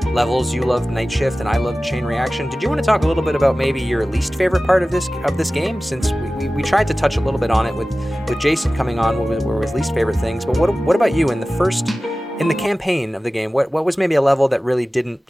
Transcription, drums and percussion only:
0.02 kick medium
0.02 closed hi-hat medium
0.02 shaker medium
0.26 shaker soft
0.39 closed hi-hat medium
0.39 shaker medium
0.62 cross-stick medium
0.62 shaker medium
0.77 closed hi-hat medium
0.77 shaker medium
0.99 shaker medium
1.13 kick medium
1.13 closed hi-hat soft
1.13 shaker soft
1.36 shaker medium
1.53 kick medium
1.53 closed hi-hat medium
1.53 shaker medium
1.75 shaker soft
1.90 closed hi-hat medium
1.90 shaker soft
2.12 shaker soft
2.26 cross-stick medium
2.26 closed hi-hat medium
2.26 shaker medium
2.51 shaker soft
2.64 cross-stick medium
2.64 closed hi-hat soft
2.64 shaker soft
2.89 shaker soft
3.02 kick loud
3.02 closed hi-hat medium
3.02 shaker medium
3.27 shaker soft
3.40 closed hi-hat medium
3.40 shaker medium
3.63 cross-stick medium
3.63 shaker soft
3.79 closed hi-hat medium
3.79 shaker medium
4.00 shaker medium
4.15 kick medium
4.15 closed hi-hat soft
4.15 shaker soft
4.38 shaker soft
4.53 kick medium
4.53 closed hi-hat medium
4.53 shaker medium
4.76 shaker soft
4.91 closed hi-hat medium
4.91 shaker soft
5.14 shaker soft
5.28 cross-stick loud
5.28 closed hi-hat medium
5.28 shaker medium
5.52 shaker medium
5.65 cross-stick medium
5.65 closed hi-hat soft
5.65 shaker soft
5.89 shaker soft
6.03 kick loud
6.03 closed hi-hat medium
6.03 shaker medium
6.26 shaker soft
6.40 closed hi-hat medium
6.40 shaker medium
6.63 cross-stick medium
6.63 shaker medium
6.78 closed hi-hat medium
6.78 shaker medium
6.99 shaker medium
7.14 kick medium
7.14 closed hi-hat soft
7.14 shaker soft
7.37 shaker soft
7.53 kick medium
7.53 closed hi-hat medium
7.53 shaker medium
7.76 shaker soft
7.91 closed hi-hat medium
7.91 shaker soft
8.13 shaker soft
8.27 cross-stick medium
8.27 closed hi-hat medium
8.27 shaker medium
8.51 shaker medium
8.65 kick medium
8.65 cross-stick medium
8.65 closed hi-hat soft
8.65 shaker soft
8.88 shaker soft
9.03 closed hi-hat medium
9.03 shaker medium
9.26 shaker soft
9.40 closed hi-hat medium
9.40 shaker medium
9.62 cross-stick medium
9.62 shaker medium
9.78 closed hi-hat medium
9.78 shaker medium
10.00 shaker medium
10.13 kick medium
10.13 closed hi-hat soft
10.13 shaker soft
10.36 shaker medium
10.53 kick medium
10.53 closed hi-hat medium
10.53 shaker medium
10.75 shaker soft
10.91 closed hi-hat soft
10.91 shaker soft
11.13 shaker soft
11.28 closed hi-hat medium
11.28 shaker medium
11.51 shaker medium
11.65 closed hi-hat soft
11.65 shaker soft
11.88 snare medium
11.88 shaker medium

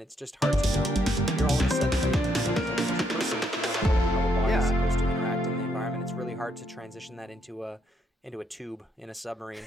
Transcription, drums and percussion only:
0.42 snare soft
0.42 closed hi-hat medium
0.53 closed hi-hat medium
0.64 open hi-hat loud
0.74 closed hi-hat medium
0.85 closed hi-hat medium
0.96 closed hi-hat medium
1.06 snare medium
1.06 open hi-hat medium
1.17 closed hi-hat medium
1.28 snare medium
1.28 closed hi-hat medium
1.39 closed hi-hat medium
1.49 open hi-hat loud
1.60 snare medium
1.60 closed hi-hat soft
1.71 closed hi-hat medium
1.81 closed hi-hat medium
1.92 snare medium
1.92 open hi-hat medium
2.03 closed hi-hat medium
2.13 kick loud
2.13 snare medium
2.13 closed hi-hat medium
2.24 closed hi-hat medium
2.35 snare medium
2.35 open hi-hat loud
2.46 closed hi-hat medium
2.56 kick loud
2.56 snare medium
2.56 closed hi-hat medium
2.67 closed hi-hat medium
2.78 snare medium
2.78 open hi-hat loud
2.88 closed hi-hat medium
2.99 kick loud
2.99 snare medium
2.99 closed hi-hat medium
3.10 snare medium
3.10 closed hi-hat medium
3.21 snare loud
3.21 open hi-hat loud
3.31 snare medium
3.42 kick loud
3.42 snare loud
3.42 closed hi-hat medium
3.53 snare medium
3.53 closed hi-hat medium
3.64 snare loud
3.64 open hi-hat loud
3.74 snare medium
3.74 closed hi-hat medium
3.85 kick loud

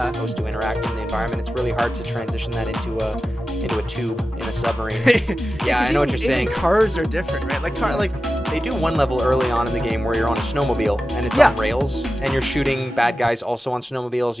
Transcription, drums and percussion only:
0.14 open hi-hat loud
0.27 closed hi-hat medium
0.38 kick loud
0.38 closed hi-hat medium
0.62 open hi-hat loud
0.75 closed hi-hat medium
0.85 kick loud
0.85 clap loud
0.85 closed hi-hat medium
1.09 open hi-hat loud
1.23 closed hi-hat soft
1.28 closed hi-hat medium
1.33 kick loud
1.33 closed hi-hat medium
1.57 open hi-hat loud
1.70 closed hi-hat medium
1.80 kick loud
1.80 clap loud
1.80 closed hi-hat medium
2.04 open hi-hat loud
2.18 closed hi-hat medium
2.28 kick loud
2.28 closed hi-hat medium
2.52 open hi-hat loud
2.65 closed hi-hat medium
2.76 kick loud
2.76 clap loud
2.76 closed hi-hat medium
3.00 open hi-hat loud
3.13 closed hi-hat soft
3.18 closed hi-hat medium
3.23 kick loud
3.23 closed hi-hat medium
3.47 open hi-hat loud
3.61 closed hi-hat medium
3.71 kick loud
3.71 clap loud
3.71 closed hi-hat medium
3.95 open hi-hat loud
4.08 closed hi-hat soft
4.19 kick loud
4.19 closed hi-hat medium
4.42 clap medium
4.42 open hi-hat loud
4.56 closed hi-hat soft
4.66 kick loud
4.66 clap loud
4.66 closed hi-hat medium
4.90 open hi-hat loud
5.04 closed hi-hat soft
5.09 closed hi-hat medium
5.14 kick loud
5.14 closed hi-hat medium
5.38 open hi-hat loud
5.51 closed hi-hat medium
5.61 kick loud
5.61 clap loud
5.61 closed hi-hat medium
5.75 cross-stick medium
5.85 open hi-hat loud
5.99 closed hi-hat soft
6.09 kick loud
6.09 closed hi-hat medium
6.33 snare soft
6.33 open hi-hat loud
6.46 closed hi-hat medium
6.57 kick loud
6.57 snare medium
6.57 clap loud
6.57 closed hi-hat medium
6.81 open hi-hat loud
6.94 closed hi-hat soft
6.99 closed hi-hat medium
7.04 kick loud
7.04 closed hi-hat medium
7.28 open hi-hat loud
7.42 cross-stick medium
7.42 closed hi-hat medium
7.52 kick loud
7.52 clap loud
7.52 closed hi-hat medium
7.65 cross-stick medium
7.76 open hi-hat loud
7.89 closed hi-hat medium
8.00 kick loud
8.00 closed hi-hat medium
8.24 snare soft
8.24 open hi-hat loud
8.37 closed hi-hat medium
8.47 kick loud
8.47 snare medium
8.47 clap loud
8.47 closed hi-hat medium
8.71 open hi-hat loud
8.85 closed hi-hat soft
8.90 closed hi-hat medium
8.95 kick loud
8.95 closed hi-hat medium
9.19 open hi-hat loud
9.32 closed hi-hat medium
9.42 kick loud
9.42 clap loud
9.42 closed hi-hat medium
9.56 cross-stick medium
9.66 open hi-hat loud
9.80 closed hi-hat medium
9.90 kick loud
9.90 closed hi-hat medium
10.14 snare soft
10.14 open hi-hat loud
10.27 closed hi-hat medium
10.38 kick loud
10.38 snare medium
10.38 clap loud
10.38 closed hi-hat medium
10.62 open hi-hat loud
10.75 closed hi-hat medium
10.80 closed hi-hat medium
10.85 kick loud
10.85 closed hi-hat medium
10.99 cross-stick medium
11.09 open hi-hat loud
11.23 cross-stick medium
11.23 open hi-hat medium
11.33 kick loud
11.33 clap loud
11.33 closed hi-hat medium
11.46 cross-stick medium
11.46 snare medium
11.57 open hi-hat loud
11.70 kick medium
11.70 closed hi-hat medium
11.81 kick loud
11.81 closed hi-hat medium
12.04 snare medium
12.04 open hi-hat loud
12.18 closed hi-hat medium
12.28 kick loud
12.28 snare medium
12.28 clap loud
12.28 closed hi-hat medium
12.42 snare medium
12.52 open hi-hat loud
12.65 snare medium
12.65 closed hi-hat medium
12.71 closed hi-hat medium

